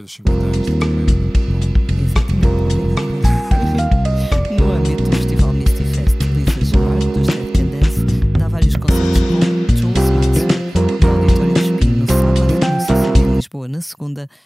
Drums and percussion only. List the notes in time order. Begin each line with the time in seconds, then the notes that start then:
0.27 kick, ride
0.53 hi-hat pedal, ride
0.67 ride
0.81 cross-stick, ride
1.08 kick, hi-hat pedal, ride
1.35 kick, ride
1.61 hi-hat pedal, ride
1.75 kick
1.89 ride
2.15 kick, cross-stick, hi-hat pedal, ride
2.29 ride
2.43 kick, ride
2.70 hi-hat pedal, ride
2.97 cross-stick, ride
3.24 kick, hi-hat pedal, ride
3.51 kick, ride
3.78 hi-hat pedal, ride
3.91 kick, ride
4.05 ride
4.32 kick, cross-stick, hi-hat pedal, ride
4.45 ride
4.58 kick, ride
4.85 hi-hat pedal, ride
4.98 ride
5.12 snare, ride
5.39 kick, hi-hat pedal, ride
5.66 kick, ride
5.93 hi-hat pedal, ride
6.07 kick
6.20 snare, ride
6.47 kick, snare, hi-hat pedal, ride
6.61 ride
6.73 kick, ride
7.01 hi-hat pedal, ride
7.28 snare, ride
7.55 kick, hi-hat pedal, ride
7.82 kick, snare
8.08 hi-hat pedal, mid tom
8.22 kick
8.35 mid tom
8.61 kick, hi-hat pedal
8.75 floor tom
8.88 kick, crash
9.15 kick, hi-hat pedal, ride
9.41 snare, hi-hat pedal, ride
9.69 kick, hi-hat pedal, ride
9.82 ride
9.95 hi-hat pedal, ride
10.22 hi-hat pedal, ride
10.36 ride
10.49 snare, hi-hat pedal, ride
10.76 hi-hat pedal, ride
10.89 ride
11.02 kick, hi-hat pedal, ride
11.28 kick, snare, hi-hat pedal, ride
11.55 snare, hi-hat pedal, ride
11.81 kick, hi-hat pedal, ride
12.09 hi-hat pedal, ride
12.36 hi-hat pedal, ride
12.49 ride
12.61 snare, hi-hat pedal, ride
12.88 hi-hat pedal, ride
13.03 snare
13.15 kick, hi-hat pedal, ride